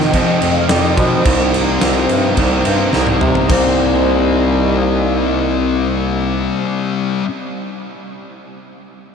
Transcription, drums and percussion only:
0.00 snare soft
0.14 kick medium
0.14 crash medium
0.42 crash medium
0.69 snare loud
0.69 crash medium
0.97 kick loud
0.97 crash medium
1.25 kick loud
1.25 crash loud
1.54 crash medium
1.81 snare loud
1.81 crash medium
2.09 crash medium
2.37 kick medium
2.37 crash medium
2.65 crash medium
2.93 snare medium
3.07 high tom medium
3.21 mid tom loud
3.35 floor tom loud
3.49 kick loud
3.49 crash loud

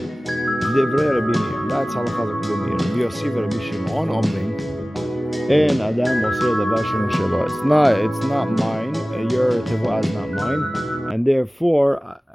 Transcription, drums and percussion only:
0.26 closed hi-hat medium
0.61 kick medium
0.61 closed hi-hat medium
0.98 kick medium
0.98 closed hi-hat medium
1.34 snare loud
1.34 closed hi-hat medium
1.70 kick medium
1.70 closed hi-hat medium
2.07 kick medium
2.07 closed hi-hat medium
2.43 closed hi-hat medium
2.79 snare medium
2.79 closed hi-hat medium
3.15 closed hi-hat medium
3.51 kick loud
3.51 closed hi-hat medium
3.71 snare soft
3.87 kick medium
3.87 closed hi-hat medium
4.23 snare loud
4.23 closed hi-hat medium
4.59 kick medium
4.59 closed hi-hat medium
4.96 kick loud
4.96 closed hi-hat medium
5.33 closed hi-hat medium
5.69 snare medium
5.69 closed hi-hat medium
6.05 closed hi-hat medium
6.41 kick medium
6.41 closed hi-hat medium
6.76 kick medium
6.76 closed hi-hat medium
7.13 snare loud
7.13 closed hi-hat medium
7.48 kick medium
7.48 closed hi-hat medium
7.85 kick medium
7.85 closed hi-hat medium
8.21 closed hi-hat medium
8.57 snare loud
8.57 closed hi-hat medium
8.94 closed hi-hat medium
9.30 kick medium
9.30 closed hi-hat medium
9.50 snare soft
9.66 kick medium
9.66 closed hi-hat medium
9.85 kick medium
10.03 snare loud
10.03 closed hi-hat medium
10.38 kick medium
10.38 closed hi-hat medium
10.75 kick medium
10.75 closed hi-hat medium

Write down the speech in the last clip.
Devre Rabbi Meir. And that's halachas Rabbi Meir. Rabbi Yossi and Rabbi Shimon omrim. And Adam osir davar shelo. It's not. It's not mine. Your tevuah is not mine. And therefore, uh,